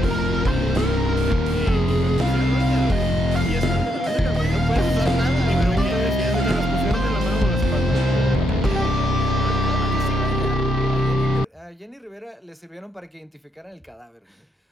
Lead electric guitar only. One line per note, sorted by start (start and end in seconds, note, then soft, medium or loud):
0.05 0.47 A#4 loud
0.48 0.76 C5 medium
0.77 1.75 A#4 medium
1.75 2.23 G#4 medium
2.21 2.92 F5 loud
2.92 3.34 D#5 loud
3.36 4.07 F5 loud
4.07 4.33 D#5 medium
4.37 4.78 F5 loud
4.79 5.06 D#5 medium
5.07 5.78 F5 medium
5.78 6.30 D#5 medium
6.34 6.93 F5 medium
6.94 8.32 C5 medium
8.65 11.45 G4 medium